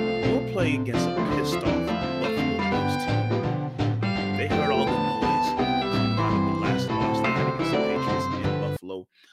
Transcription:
Already playing: C2 F3 A3 C4 D4 F4 F5
0.22 B1 C3 F3 C4 D4 A4, kick, snare, hi-hat pedal
0.58 A1 C3 F3 C4 D4 A4, brush sweep, kick, snare
0.93 C2 C3 F3 C4 D4 A4 D5, kick, snare, hi-hat pedal
1.16 D3 F3 A3 C4 D4 E4 C5, snare
1.28 D2 D3 F3 C4 D4 A4 C5, brush sweep, kick, snare
1.52 F3 E5
1.65 D#2 D3 E3 F3 C4 D4 A4 D5, kick, snare, hi-hat pedal
1.87 F3 A3 C4 D4 E4 E5
2.01 E2 D3 F3 C4 D4 A4, brush sweep, kick, snare
2.24 A3 F5
2.36 F2 D3 F3 C4 D4 A4, kick, snare, hi-hat pedal
2.59 G3 F5, snare
2.72 G2 D3 F3 B3 D4 G4 G5, brush sweep, kick, snare
3.07 A2 D3 F3 B3 D4 G4, kick, snare, hi-hat pedal
3.30 F3 G3 B3 D4 F4, snare
3.43 B2 D3 F3 B3 D4 G4, brush sweep, kick, snare
3.78 A2 D3 F3 B3 D4 G4, kick, snare, hi-hat pedal
4.02 G3 F5
4.15 G2 D3 F3 B3 D4 G4, brush sweep, kick, snare
4.49 F2 D3 F3 A3 B3 D4 G4 G5, kick, snare, hi-hat pedal
4.73 G3 A3 B3 E4 F4
4.86 E2 D3 F3 B3 D4 G4 A5, brush sweep, kick, snare
5.21 D2 D3 F3 B3 D4 G4 A5, kick, snare, hi-hat pedal
5.44 snare
5.57 C2 C3 G3 B3 C4 E4 G4 G5, brush sweep, kick, snare
5.81 G3 E5
5.92 A1 C3 G3 B3 E4 G4, kick, snare, hi-hat pedal
6.17 E3 C5
6.29 G1 C3 G3 B3 E4 G4, brush sweep, kick, snare
6.63 B1 C3 G3 B3 E4 G4 B4, kick, snare, hi-hat pedal
6.88 A2 A4, snare
7.00 D2 D3 A3 C4 F#4 A4, brush sweep, kick, snare
7.23 C3 F#3 A3 C4 D4 F#4 C5
7.35 C2 D3 A3 C4 F#4 A4, kick, snare, hi-hat pedal
7.59 E3 E5, snare
7.71 E2 D3 F#3 A3 C4 D4 E4 F#4 A4 D5, brush sweep, kick, snare
7.96 C3 C5
8.06 F#2 D3 A3 C4 F#4 A4, kick, snare, hi-hat pedal
8.30 snare
8.43 G2 D3 F3 B3 D4 G4 B4, brush sweep, kick, snare

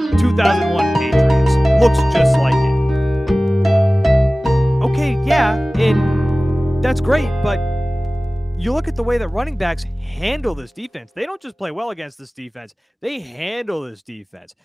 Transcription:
Already playing: G#3 D#4
0.11 F2 F3 G#3
0.45 G4 G#5
0.61 F5
0.79 D#4 G#5
0.95 A#5
1.12 C2 C3 A#3 D#4 G4 E5
1.30 A#5
1.46 G4 A#5
1.65 E5
1.82 D#4 A#5
1.98 A#5
2.15 C2 E3 A#3 E5
2.34 A#5
2.52 G4 A#5
2.89 D#4
3.27 G2 C3 A#3 G4
3.65 G4 E5
4.05 C2 E5
4.44 C2 E3 A#3 A#5
4.86 G4
5.30 D#4 F5
5.74 F1 F2
5.79 F3
5.84 G#3
5.89 D#4
5.95 G4
7.12 G#4
7.18 C5
7.24 F5

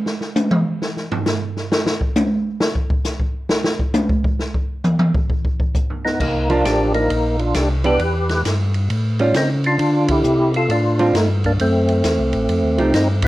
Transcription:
0.06 snare
0.21 snare
0.36 hi-hat pedal, high tom
0.51 mid tom
0.82 snare
0.97 snare
1.11 floor tom
1.26 snare, hi-hat pedal
1.56 snare
1.72 snare
1.86 snare
2.01 kick
2.15 hi-hat pedal, high tom
2.60 snare
2.75 kick
2.90 kick
3.04 snare, hi-hat pedal
3.20 kick
3.49 snare
3.64 snare
3.79 kick
3.94 hi-hat pedal, high tom
4.09 kick
4.24 kick
4.39 snare
4.55 kick
4.84 hi-hat pedal, mid tom
4.99 mid tom
5.15 kick
5.30 kick
5.45 kick
5.60 kick
5.74 kick, hi-hat pedal
5.90 floor tom
6.05 B3 D#4, snare
6.20 C2 A#3 D#4, kick, crash
6.49 F3 A#3 D4 F4, ride
6.64 A1 D4 G4, snare, hi-hat pedal, ride
6.94 A#3 D#4, ride
7.10 A#1, ride
7.39 D4 F4, ride
7.54 C2 D4 G4, snare, hi-hat pedal, ride
7.84 E3 B3 D4 G4 B4, ride
7.99 E2, ride
8.29 snare, ride
8.45 G2, snare, hi-hat pedal, ride
8.74 ride
8.90 A2, ride
9.19 G3 C#4 F4, ride
9.34 C#3 C4 D#4, snare, hi-hat pedal, ride
9.64 D4 F4, ride
9.79 D3, ride
10.09 E4 G4, kick, ride
10.24 C3, hi-hat pedal
10.54 F4 A4, ride
10.68 A2 D4 F4, ride
10.99 D3 G3 C4 F4, ride
11.14 G2 A3 D#4, snare, hi-hat pedal, ride
11.44 A#3 D4, kick, ride
11.59 F#2 A3 C4, ride
11.88 ride
12.03 E2, snare, hi-hat pedal, ride
12.19 C2
12.33 A1, ride
12.49 F2, ride
12.63 D#2
12.78 C2 F3 A3 D#4 G4, ride
12.93 G2 C4 D#4, snare, hi-hat pedal, ride
13.22 kick, ride

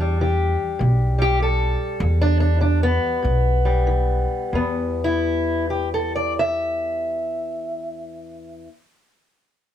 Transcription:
Already playing: E2 D4
0.00 G3
0.21 E3 G4
0.79 B1 B2
1.18 G3 G4
1.40 E3 A4
2.00 E2
2.22 D4
2.40 D4
2.61 E3 D4
2.83 B3
3.23 B1 B2
3.65 G3
3.87 E3
4.53 E2 B3
5.04 E4
5.70 G4
5.94 A4
6.16 D5
6.39 E5

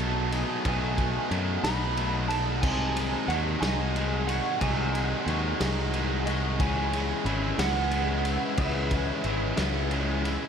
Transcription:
Already playing: B1 B2 F#3 A3 B3 D#4 D#5 F#5 A5 C#6
0.00 B2 F#3 A3 B3 D#4
0.31 F#3 A3 D#4 G#4, ride
0.65 B1 B2 F#3 A3 B3 D#4 G#5 D#6, kick, ride
0.98 F#3 A3 B3 D#4, kick, ride
1.31 F#2 B2 F#3 A3 B3 D#4, ride
1.63 B1 B2 F#3 A3 B3 D#4 B5, snare, ride
1.97 B2 F#3 A3 B3 D#4, ride
2.28 A3 D#4 A5, ride
2.32 F#3
2.61 C2 C3 D#3 F#3 G#3 G#4 F#5 G#5 C6, kick, crash
2.66 D#4
2.96 D#3 G#3 D#4, ride
3.28 D#2 C3 D#3 F#3 G#3 F#4 F#5, ride
3.32 D#4
3.60 C2 D#3 F#3 G#3 D#4 G#5, snare, ride
3.65 C3
3.95 C3 D#3 G#3 D#4, ride
4.27 F#3 G#3 D#4 F#4 F#5, ride
4.60 C2 C3 D#3 F#3 G#3 G#5, kick, ride
4.64 D#4
4.95 D#3 G#3 D#4, ride
5.27 D#2 C3 D#3 F#3 G#3 D#4 F#4, ride
5.60 C2 C3 D#3 F#3 G#3 D#4, snare, ride
5.93 C3 D#3 G#3 D#4, ride
6.26 F#3 G#3 D#4 F#4 D#5, ride
6.59 C#2 C#3 E3 G#3 C#4 B4 E5 G#5 C#6, kick, ride
6.93 E3 G#3 C#4, ride
7.25 G#1 C#3 E3 G#3 C#4 E4, ride
7.58 C#2 C#3 E3 G#3 B3 C#4 F#5, snare, ride
7.91 C#3 E3 G#3 C#4, ride
8.25 E3 G#3 C#4 E4, ride
8.57 C#2 C#3 E3 G#3 C#4 E5, kick, ride
8.91 E3 G#3 C#4, kick, ride
9.24 G#1 C#3 E3 G#3 C#4 E4, ride
9.57 C#2 C#3 E3 G#3 B3 C#4, snare, ride
9.91 C#3 E3 G#3 C#4, ride
10.23 E3 G#3 C#4 E4, ride

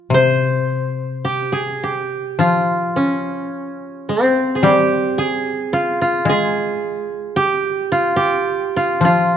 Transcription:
Already playing: F3 F4
0.10 C3
0.14 C5
1.25 G4
1.52 G#4
1.83 G4
2.39 F3 F4
2.96 C#4
4.09 C4
4.55 G#4
4.63 G3 G4
5.18 G#4
5.73 F4
6.01 F4
6.25 G#3
6.29 G#4
7.36 G4
7.92 F4
8.16 G4
8.76 F4
9.01 F3
9.05 F4

